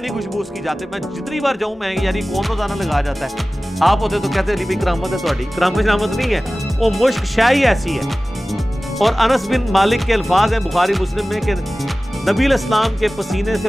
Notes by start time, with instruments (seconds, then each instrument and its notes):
0.07 reed electric piano C#2 F3 A3 B3 D4 G#4, clean electric guitar A3 D4 F4 B4, violin section F4 B4 C#5 D5, closed hi-hat
0.22 closed hi-hat
0.32 closed hi-hat
0.45 closed hi-hat
0.56 closed hi-hat
0.69 closed hi-hat
0.79 closed hi-hat
0.93 closed hi-hat
1.02 reed electric piano F#3 B3 D4 A4 C#5, clean electric guitar A3 D4 F#4 C#5, violin section B4, closed hi-hat
1.16 closed hi-hat
1.27 closed hi-hat
1.40 closed hi-hat
1.96 fingered electric bass F#2, reed electric piano F#3 A3 C#4 E4 G#4, clean electric guitar A3 C#4 E4 G#4, violin section A3 E4 G#5, kick, closed hi-hat, cabasa
2.11 closed hi-hat, cabasa
2.21 open hi-hat
2.34 fingered electric bass F#1, clean electric guitar C#4 E4 G#4, closed hi-hat, cabasa
2.44 clean electric guitar A3 C#4 E4 G#4, kick, clap, closed hi-hat, cabasa
2.57 clean electric guitar C#4 E4 G#4, closed hi-hat, cabasa
2.68 fingered electric bass E2, clean electric guitar A3 C#4 E4 G#4, open hi-hat
2.81 fingered electric bass C#2, closed hi-hat, cabasa
2.92 kick, closed hi-hat, cabasa
3.05 fingered electric bass F#1, closed hi-hat, cabasa
3.15 clean electric guitar A3 C#4 E4 G#4, open hi-hat
3.29 closed hi-hat, cabasa
3.39 clean electric guitar A3 C#4 E4 G#4, kick, clap, closed hi-hat, cabasa
3.52 fingered electric bass C#2, closed hi-hat, cabasa
3.62 fingered electric bass F#2, clean electric guitar A3 C#4 E4 G#4, open hi-hat
3.76 clean electric guitar C#4 E4 G#4, closed hi-hat, cabasa
3.85 fingered electric bass C#2, reed electric piano F3 A3 B3 D4 G#5, clean electric guitar F3 B3 D4 A4, violin section F5 B5, kick, closed hi-hat, cabasa
4.00 closed hi-hat, cabasa
4.10 open hi-hat
4.23 fingered electric bass C#3, clean electric guitar B3 D4 A4, closed hi-hat, cabasa
4.33 clean electric guitar F3 B3 D4 A4, kick, clap, closed hi-hat, cabasa
4.46 clean electric guitar B3 D4 A4, closed hi-hat, cabasa
4.57 fingered electric bass B1, clean electric guitar F3 B3 D4 A4, open hi-hat
4.70 fingered electric bass G#2, clean electric guitar B3 D4 A4, closed hi-hat, cabasa
4.80 reed electric piano D3 F#3 B3 A4 C#5, clean electric guitar F#3 C#4 D4 A4, violin section A3 C#6, kick, closed hi-hat, cabasa
4.94 fingered electric bass B1, closed hi-hat, cabasa
5.04 fingered electric bass B2, clean electric guitar F#3 C#4 D4 A4, open hi-hat
5.18 closed hi-hat, cabasa
5.28 clean electric guitar F#3 C#4 D4 A4, kick, clap, closed hi-hat, cabasa
5.41 closed hi-hat, cabasa
5.51 clean electric guitar F#3 C#4 D4 A4, open hi-hat
5.65 clean electric guitar C#4 D4 A4, closed hi-hat, cabasa
5.74 fingered electric bass F#2, reed electric piano F#3 A3 C#4 E4 G#4, clean electric guitar A3 C#4 E4 G#4, violin section G#5 E6, kick, closed hi-hat, cabasa
5.89 closed hi-hat, cabasa
5.99 open hi-hat
6.12 fingered electric bass F#1, clean electric guitar C#4 E4 G#4, closed hi-hat, cabasa
6.22 clean electric guitar A3 C#4 E4 G#4, kick, clap, closed hi-hat, cabasa
6.35 clean electric guitar C#4 E4 G#4, closed hi-hat, cabasa
6.46 fingered electric bass E2, clean electric guitar A3 C#4 E4 G#4, open hi-hat
6.59 fingered electric bass C#2, clean electric guitar C#4 E4 G#4, closed hi-hat, cabasa
6.70 kick, closed hi-hat, cabasa
6.83 fingered electric bass F#1, closed hi-hat, cabasa
6.93 clean electric guitar A3 C#4 E4 G#4, open hi-hat
7.07 closed hi-hat, cabasa
7.16 clean electric guitar A3 C#4 E4 G#4, kick, clap, closed hi-hat, cabasa
7.30 fingered electric bass C#2, closed hi-hat, cabasa
7.40 fingered electric bass F#2, clean electric guitar A3 C#4 E4 G#4, open hi-hat
7.53 clean electric guitar C#4 E4 G#4, closed hi-hat, cabasa
7.63 fingered electric bass C#2, reed electric piano F3 A3 B3 D4 G#5, clean electric guitar F3 B3 D4 A4, violin section B4 F5 D6, kick, closed hi-hat, cabasa
7.78 closed hi-hat, cabasa
7.88 open hi-hat
8.01 fingered electric bass C#3, clean electric guitar B3 D4 A4, closed hi-hat, cabasa
8.11 clean electric guitar F3 B3 D4 A4, kick, clap, closed hi-hat, cabasa
8.25 closed hi-hat, cabasa
8.35 fingered electric bass B1, clean electric guitar F3 B3 D4 A4, open hi-hat
8.48 fingered electric bass G#2, clean electric guitar B3 D4 A4, closed hi-hat, cabasa
8.58 reed electric piano D3 F#3 B3 A4 C#5, clean electric guitar F#3 C#4 D4 A4, violin section C#4 C#6, kick, closed hi-hat, cabasa
8.72 fingered electric bass B1, closed hi-hat, cabasa
8.82 fingered electric bass B2, clean electric guitar F#3 C#4 D4 A4, open hi-hat
8.96 closed hi-hat, cabasa
9.06 clean electric guitar F#3 C#4 D4 A4, kick, clap, closed hi-hat, cabasa
9.20 closed hi-hat, cabasa
9.29 clean electric guitar F#3 C#4 D4 A4, open hi-hat
9.42 clean electric guitar C#4 D4 A4, closed hi-hat, cabasa
9.52 fingered electric bass F#2, clean electric guitar E3 A3 C#4 G#4, reed electric piano F#3 A3 C#4 E4 G#4, violin section A3 G#5 E6, kick, closed hi-hat, cabasa
9.67 closed hi-hat, cabasa
9.77 open hi-hat
9.90 fingered electric bass F#1, clean electric guitar A3 C#4 G#4, closed hi-hat, cabasa
10.00 clean electric guitar E3 A3 C#4 G#4, kick, clap, closed hi-hat, cabasa
10.14 closed hi-hat, cabasa
10.24 fingered electric bass E2, clean electric guitar E3 A3 C#4 G#4, open hi-hat
10.37 fingered electric bass C#2, closed hi-hat, cabasa
10.48 kick, closed hi-hat, cabasa
10.61 fingered electric bass F#1, closed hi-hat, cabasa
10.71 clean electric guitar E3 A3 C#4 G#4, open hi-hat
10.85 closed hi-hat, cabasa
10.95 clean electric guitar E3 A3 C#4 G#4, kick, clap, closed hi-hat, cabasa
11.08 fingered electric bass C#2, closed hi-hat, cabasa
11.18 fingered electric bass F#2, clean electric guitar E3 A3 C#4 G#4, open hi-hat
11.32 clean electric guitar A3 C#4 G#4, closed hi-hat, cabasa
11.41 fingered electric bass C#2, reed electric piano F3 A3 B3 D4 G#5, clean electric guitar F3 B3 D4 A4, violin section B4 F5 D6, kick, closed hi-hat, cabasa
11.56 closed hi-hat, cabasa
11.66 open hi-hat
11.79 fingered electric bass C#3, clean electric guitar B3 D4 A4, closed hi-hat, cabasa
11.89 clean electric guitar F3 B3 D4 A4, kick, clap, closed hi-hat, cabasa
12.02 clean electric guitar B3 D4 A4, closed hi-hat, cabasa
12.13 fingered electric bass B1, clean electric guitar F3 B3 D4 A4, open hi-hat
12.26 fingered electric bass G#2, closed hi-hat, cabasa
12.36 reed electric piano D3 F#3 B3 A4 C#5, clean electric guitar F#3 C#4 D4 A4, violin section C#4, kick, closed hi-hat, cabasa
12.50 fingered electric bass B1, closed hi-hat, cabasa
12.60 fingered electric bass B2, clean electric guitar F#3 C#4 D4 A4, open hi-hat
12.74 closed hi-hat, cabasa
12.84 clean electric guitar F#3 C#4 D4 A4, kick, clap, closed hi-hat, cabasa
12.97 closed hi-hat, cabasa
13.07 clean electric guitar F#3 C#4 D4 A4, open hi-hat
13.20 clean electric guitar C#4 D4 A4, closed hi-hat, cabasa
13.30 fingered electric bass F#2, clean electric guitar E3 A3 C#4 G#4, reed electric piano F#3 A3 C#4 E4 G#4, violin section A3 G#5 E6, kick, closed hi-hat, cabasa
13.45 closed hi-hat, cabasa
13.55 open hi-hat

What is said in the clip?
نہیں خوشبو اس کی جاتے۔ میں جتنی بار جاؤں، میں یار یہ کون روزانہ لگا جاتا ہے؟ آپ ہوتے تو کہتے علی بھائی، کرامت ہے تھوڑی کرامت شرامت نہیں ہے۔ وہ مشک شاہی ایسی ہے۔ اور انس بن مالک کے الفاظ ہیں بخاری مسلم میں کہ نبی الاسلام کے پسینے سے